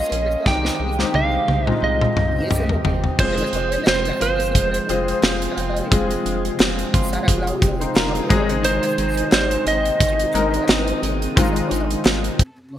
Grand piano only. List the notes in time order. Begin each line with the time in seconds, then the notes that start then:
Already playing: A#3 C#4 F4 G#4 A#4
0.46 G#3 C4 D#4 G4
0.99 G#3 C4 D#4 G4
1.67 G#3 C4 D#4 F4
3.18 G#3 C4 F4 G#4
4.89 G#3 C4 F4 G#4
5.91 G#3 C4 F4 G#4
7.81 D#4 C5
7.96 A#4
8.15 C4 G#4
8.29 G#3 C4 D#4 G#4
10.34 G#3 C4 D#4 A#4
11.36 G#3 C4 D#4 F4